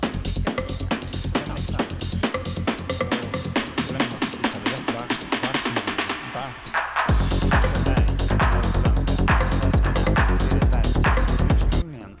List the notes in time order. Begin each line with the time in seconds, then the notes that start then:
0.03 kick, snare, closed hi-hat
0.14 F#1, closed hi-hat
0.25 F#1, open hi-hat
0.36 F#1, closed hi-hat
0.47 kick, snare, closed hi-hat
0.58 F#1, cross-stick, closed hi-hat
0.69 F#1, open hi-hat
0.80 F#1, closed hi-hat
0.91 kick, snare, closed hi-hat
1.02 F#1, closed hi-hat
1.13 F#1, open hi-hat
1.24 F#1, closed hi-hat
1.35 kick, snare, closed hi-hat
1.46 G#1, closed hi-hat
1.57 F#1, open hi-hat
1.68 F#1, closed hi-hat
1.79 kick, snare, closed hi-hat
1.90 F#1, closed hi-hat
2.01 F#1, open hi-hat
2.12 F#1, closed hi-hat
2.23 kick, snare, closed hi-hat
2.34 F#1, cross-stick, closed hi-hat
2.45 F#1, open hi-hat
2.56 F#1, closed hi-hat
2.67 kick, snare, closed hi-hat
2.78 F#1, closed hi-hat
2.89 F#1, cross-stick, open hi-hat
3.01 F#1, cross-stick, closed hi-hat
3.12 kick, snare, closed hi-hat
3.23 G#1, closed hi-hat
3.34 F#1, cross-stick, open hi-hat
3.45 F#1, closed hi-hat
3.56 kick, snare, closed hi-hat
3.67 E1, closed hi-hat
3.78 E1, snare, open hi-hat
3.89 E1, closed hi-hat
4.00 kick, snare, closed hi-hat
4.11 E1, closed hi-hat
4.22 E1, snare, open hi-hat
4.33 E1, closed hi-hat
4.44 kick, snare, closed hi-hat
4.55 E1, closed hi-hat
4.66 E1, snare, open hi-hat
4.77 E1, closed hi-hat
4.88 kick, snare, closed hi-hat
4.99 F#1, closed hi-hat
5.10 E1, snare, open hi-hat
5.21 E1, closed hi-hat
5.32 kick, snare, closed hi-hat
5.43 E1, snare, closed hi-hat
5.54 E1, snare, open hi-hat
5.65 E1, snare, closed hi-hat
5.76 kick, snare, closed hi-hat
5.87 E1, snare, closed hi-hat
5.98 E1, kick, snare, open hi-hat
6.09 E1, snare, closed hi-hat
6.76 clap
6.98 clap
7.09 kick, closed hi-hat, crash, shaker
7.20 F#1, closed hi-hat
7.31 F#1, open hi-hat, shaker
7.42 F#1, closed hi-hat, shaker
7.53 kick, clap, closed hi-hat, shaker
7.64 F#1, cross-stick, closed hi-hat
7.75 F#1, open hi-hat, shaker
7.86 F#1, closed hi-hat, shaker
7.97 kick, closed hi-hat, shaker
8.08 F#1, closed hi-hat
8.19 F#1, open hi-hat, shaker
8.30 G#1, clap, closed hi-hat, shaker
8.41 kick, clap, closed hi-hat, shaker
8.52 F#2, closed hi-hat
8.63 F#1, open hi-hat, shaker
8.74 F#1, closed hi-hat, shaker
8.85 kick, closed hi-hat, shaker
8.96 F#1, closed hi-hat
9.07 F#1, open hi-hat, shaker
9.18 F#1, closed hi-hat, shaker
9.29 kick, clap, closed hi-hat, shaker
9.40 F#1, cross-stick, closed hi-hat
9.51 F#1, open hi-hat, shaker
9.62 F#1, closed hi-hat, shaker
9.73 kick, closed hi-hat, shaker
9.85 F#1, clap, closed hi-hat
9.96 F#1, cross-stick, open hi-hat, shaker
10.07 G#1, cross-stick, closed hi-hat, shaker
10.18 kick, clap, closed hi-hat, shaker
10.29 F#2, closed hi-hat
10.40 F#1, open hi-hat, shaker
10.51 F#1, closed hi-hat, shaker
10.62 kick, closed hi-hat, shaker
10.73 E1, closed hi-hat
10.84 E1, open hi-hat, shaker
10.95 E1, closed hi-hat, shaker
11.06 kick, clap, closed hi-hat, shaker
11.17 E1, cross-stick, closed hi-hat
11.28 E1, open hi-hat, shaker
11.39 E1, closed hi-hat, shaker
11.50 kick, closed hi-hat, shaker
11.61 E1, closed hi-hat
11.72 E1, open hi-hat, shaker